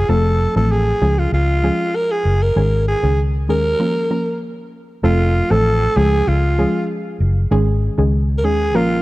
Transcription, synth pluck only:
0.09 0.52 F3 medium
0.09 0.52 A3 medium
0.09 0.52 C4 medium
0.09 0.52 A4 loud
0.56 0.70 F3 medium
0.56 0.70 A3 medium
0.56 0.70 C4 medium
0.56 0.70 A4 medium
1.01 1.17 F3 medium
1.01 1.17 G#3 medium
1.01 1.17 C#4 medium
1.01 1.17 G#4 medium
1.63 1.79 F3 medium
1.63 1.79 G#3 medium
1.63 1.79 C#4 medium
1.63 1.79 G#4 medium
2.56 2.99 D#3 medium
2.56 2.99 G#3 medium
2.56 3.00 C#4 medium
2.56 3.00 G#4 loud
3.03 3.17 D#3 medium
3.03 3.17 G#3 medium
3.03 3.18 C#4 medium
3.03 3.18 G#4 medium
3.49 3.64 D#3 medium
3.49 3.64 G#3 medium
3.49 3.64 C#4 medium
3.49 3.65 G#4 medium
3.79 4.08 F3 medium
3.79 4.08 A#3 medium
3.79 4.08 C#4 medium
3.79 4.09 A#4 loud
4.11 4.26 F3 medium
4.11 4.26 A#3 medium
4.11 4.26 C#4 medium
4.11 4.26 A#4 medium
5.03 5.47 F3 medium
5.03 5.47 A3 medium
5.03 5.47 C4 medium
5.03 5.47 A4 loud
5.50 5.65 F3 medium
5.50 5.65 A3 medium
5.50 5.65 C4 medium
5.50 5.65 A4 medium
5.96 6.12 F3 medium
5.96 6.12 G#3 medium
5.96 6.12 C#4 medium
5.96 6.12 G#4 medium
6.58 6.74 F3 medium
6.58 6.74 G#3 medium
6.58 6.74 C#4 medium
6.58 6.74 G#4 medium
7.51 7.94 D#3 loud
7.51 7.94 G#3 medium
7.51 7.94 C#4 medium
7.51 7.94 G#4 loud
7.98 8.12 D#3 medium
7.98 8.12 G#3 medium
7.98 8.12 C#4 medium
7.98 8.12 G#4 medium
8.44 8.59 D#3 medium
8.44 8.59 G#3 medium
8.44 8.59 C#4 medium
8.44 8.59 G#4 medium
8.74 9.02 F3 loud
8.74 9.02 A#3 medium
8.74 9.02 C#4 medium
8.74 9.02 A#4 loud

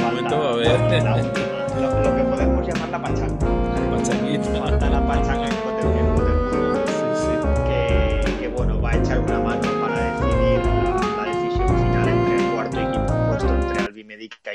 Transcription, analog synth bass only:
0.67 1.20 A#1 loud
1.71 1.79 G#1 medium
1.92 2.02 G#1 medium
2.05 2.31 A#1 medium
2.40 2.56 C2 medium
3.09 3.35 G#1 medium
3.42 3.96 A#1 loud
4.47 4.55 C#2 soft
4.68 4.77 C#2 medium
4.81 5.07 C2 medium
5.15 5.31 A#1 medium
5.84 6.38 D#2 medium
7.22 7.30 C#2 soft
7.44 7.53 C#2 medium
7.56 7.83 B1 medium
7.90 8.07 C#2 loud
8.60 8.86 F#1 medium
8.94 9.47 G#1 loud
9.98 10.06 C2 soft
10.20 10.29 C2 medium
10.32 10.59 A#1 medium
10.66 10.82 G#1 medium
11.69 12.23 A#1 loud
12.74 12.82 G#1 medium
12.96 13.05 G#1 medium
13.08 13.35 A#1 loud
13.43 13.59 C2 medium

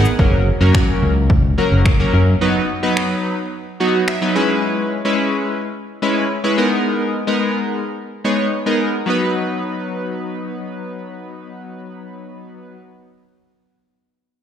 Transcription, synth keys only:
0.19 0.41 F#3 medium
0.19 0.41 A#3 medium
0.19 0.41 C#4 medium
0.19 0.41 A#4 medium
0.60 1.13 F#3 medium
0.60 1.13 A#3 medium
0.60 1.13 C#4 medium
0.60 1.13 A#4 medium
1.58 1.80 F#3 medium
1.58 1.80 A#3 medium
1.58 1.80 C#4 medium
1.58 1.80 A#4 medium
1.99 2.22 F#3 medium
1.99 2.22 A#3 medium
1.99 2.22 C#4 medium
1.99 2.22 A#4 medium
2.41 2.63 F#3 medium
2.41 2.63 B3 medium
2.41 2.64 D#4 medium
2.41 2.64 B4 medium
2.83 3.35 F#3 medium
2.83 3.35 B3 medium
2.83 3.35 D#4 medium
2.83 3.35 B4 medium
3.80 4.02 F#3 medium
3.80 4.02 B3 medium
3.80 4.03 D#4 medium
3.80 4.03 F#4 medium
4.08 4.60 E5 medium
4.21 4.35 F#3 medium
4.21 4.36 B3 medium
4.21 4.36 D#4 medium
4.21 4.35 B4 medium
4.35 4.91 G#3 medium
4.35 4.91 C#4 medium
4.35 4.91 E4 medium
4.35 4.91 B4 loud
5.05 5.57 G#3 medium
5.05 5.57 C#4 medium
5.05 5.57 E4 medium
5.05 5.57 B4 medium
6.02 6.25 G#3 medium
6.02 6.25 C#4 medium
6.02 6.25 E4 medium
6.02 6.25 B4 medium
6.44 6.56 G#3 medium
6.44 6.58 C#4 medium
6.44 6.58 E4 medium
6.44 6.58 B4 medium
6.58 7.13 G#3 medium
6.58 7.13 B3 medium
6.58 7.13 D#4 medium
6.58 7.14 A#4 medium
7.27 7.79 G#3 medium
7.27 7.79 B3 medium
7.27 7.79 D#4 medium
7.27 7.80 A#4 medium
8.24 8.47 G#3 medium
8.24 8.47 B3 medium
8.24 8.47 D#4 medium
8.24 8.47 C#5 medium
8.66 8.88 G#3 medium
8.66 8.88 B3 medium
8.66 8.89 D#4 medium
8.66 8.89 A#4 medium
9.06 12.75 F#3 medium
9.06 12.76 B3 medium
9.06 12.76 D#4 medium
9.10 12.77 B4 medium

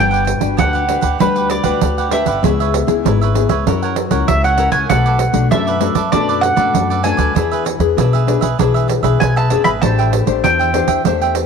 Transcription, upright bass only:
0.00 0.36 G1 medium
0.41 0.55 G1 medium
0.59 0.98 D2 medium
1.03 1.17 D2 medium
1.20 1.59 D2 medium
1.65 1.78 D2 medium
1.81 2.21 D2 medium
2.26 2.40 G1 medium
2.43 2.82 C#2 loud
2.87 3.01 C#2 medium
3.05 3.44 G#1 medium
3.49 3.63 C#2 medium
3.66 4.06 F#2 medium
4.11 4.25 C#2 medium
4.29 4.68 C#2 medium
4.73 4.86 C#2 medium
4.90 5.29 B1 loud
5.34 5.48 B1 medium
5.51 5.90 F#2 medium
5.95 6.09 F#2 medium
6.13 6.52 F#2 medium
6.56 6.71 F#2 medium
6.74 7.13 F#2 medium
7.18 7.32 D2 medium
7.35 7.75 E2 medium
7.79 7.93 E2 medium
7.97 8.36 B1 medium
8.41 8.55 B1 medium
8.59 8.98 B1 medium
9.03 9.17 B1 medium
9.21 9.47 B1 medium
9.51 9.64 F#1 medium
9.64 9.79 G#1 medium
9.82 10.21 A1 medium
10.26 10.40 A1 medium
10.43 10.83 E2 medium
10.87 11.02 E2 medium
11.04 11.44 E2 medium

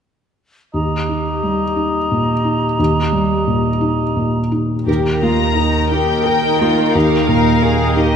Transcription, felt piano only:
0.74 2.75 D#2 soft
1.09 1.64 D#4 soft
1.43 1.98 G3 soft
1.76 2.31 D#4 soft
2.11 2.65 A#2 soft
2.44 2.99 D#4 soft
2.79 4.84 D#2 soft
3.12 3.68 G3 soft
3.47 4.03 A#2 soft
3.81 4.38 D#4 soft
4.16 4.73 A#2 soft
4.52 4.87 D#4 soft
4.87 6.90 D#2 soft
5.22 5.78 A#3 soft
5.57 6.12 A#4 soft
5.91 6.47 D#4 soft
6.26 6.81 A#4 soft
6.61 7.15 A#3 soft
6.95 8.15 D#2 soft
7.29 7.83 A#2 soft
7.63 8.15 A#4 soft
7.96 8.15 D#4 soft

